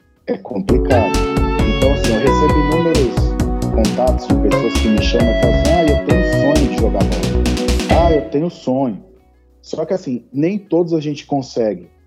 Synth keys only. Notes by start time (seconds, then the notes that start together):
0.69 C#4 F#4 A4
2.27 D#4 F#4 B4
4.30 C#4 E4 C#5
6.10 D#4 F#4 B4
7.91 D#4 E4 C#5